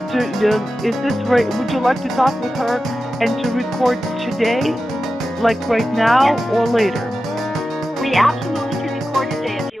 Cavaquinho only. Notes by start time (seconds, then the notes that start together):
0.08 A#4 C#5 F5
0.19 F#4 A#4 C#5 F5
0.33 A#4 C#5 F5
0.51 E4 B4 C#5 E5
0.66 B4 C#5 E5
0.79 muted cavaquinho stroke
0.93 B4 C#5 E5
1.26 B4 C#5 E5
1.52 B4 C#5 E5
1.68 E4 A#4 C#5 F#5
1.83 A#4 C#5 F#5
1.95 muted cavaquinho stroke
2.09 A#4 C#5 F#5
2.42 A#4 C#5 F#5
2.54 E4 A#4 C#5 F#5
2.69 A#4 C#5 F#5
2.85 D#4 A#4 B4 D#5
3.02 A#4 B4 D#5
3.14 muted cavaquinho stroke
3.28 A#4 B4 D#5
3.60 A#4 B4 D#5
3.86 A#4 B4 D#5
4.03 D#4 A#4 B4 D#5
4.19 A#4 B4 D#5
4.31 muted cavaquinho stroke
4.44 A#4 B4 D#5
4.77 A#4 B4 D#5
4.89 D#4 A#4 B4 D#5
5.03 A#4 B4 D#5
5.20 F4 G#4 B4 D#5
5.35 G#4 B4 D#5
5.48 muted cavaquinho stroke
5.60 G#4 B4 D#5
5.94 G#4 B4 D#5
6.20 G#4 B4 D#5
6.38 G#4 A#4 D5 F5
6.53 A#4 D5 F5
6.66 muted cavaquinho stroke
6.79 A#4 D5 F5
7.12 A#4 D5 F5
7.25 G#4 A#4 D5 F5
7.38 A#4 D5 F5
7.55 F#4 A#4 C#5 D#5
7.70 A#4 C#5 D#5
7.83 muted cavaquinho stroke
7.96 A#4 C#5 D#5
8.30 A#4 C#5 D#5
8.56 A#4 C#5 D#5
8.73 F#4 A#4 C#5 D#5
8.88 A#4 C#5 D#5
9.01 muted cavaquinho stroke
9.14 A#4 C#5 D#5
9.47 A#4 C#5 D#5
9.59 F#4 A#4 C#5 D#5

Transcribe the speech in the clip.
to, the is this right? Would you like to talk with her and to record today, like right now, Yes. or later? we absolutely can record today if you